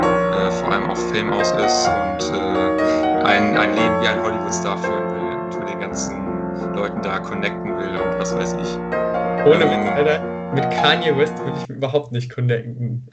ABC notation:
X:1
M:4/4
L:1/16
Q:1/4=63
K:Fphr
V:1 name="Grand piano"
[Bd]6 [ce] [eg] [df]3 [Bd] [Be] [eg] [df] [ce] | [=Ad]4 [Ac]8- [Ac]2 z2 | [Bd]4 [ce] [df] [ce] [eg] [df]3 [eg] [fa]4 |]
V:2 name="Grand piano"
(3B,,,2 [F,B,F]2 [F,B,F]2 (3[F,B,F]2 [F,B,F]2 [F,B,F]2 (3E,,2 [G,B,E]2 [G,B,E]2 (3[G,B,E]2 [G,B,E]2 [G,B,E]2 | (3F,,2 [F,=A,F]2 [F,A,F]2 (3[F,A,F]2 [F,A,F]2 [F,A,F]2 (3C,,2 [F,A,F]2 [F,A,F]2 (3[F,A,F]2 [F,A,F]2 [F,A,F]2 | (3B,,,2 [F,B,F]2 [F,B,F]2 (3[F,B,F]2 [F,B,F]2 [F,B,F]2 (3F,,2 [F,B,F]2 [F,B,F]2 (3[F,B,F]2 [F,B,F]2 [F,B,F]2 |]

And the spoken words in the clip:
äh, vor allem auf Fame aus ist und äh, ein, ein Leben wie ein Hollywood-Star führen will und mit den ganzen Leuten da connecten will und was weiß ich. Ohne ähm, Witz, Alter, mit Kanye West will ich überhaupt nicht connecten.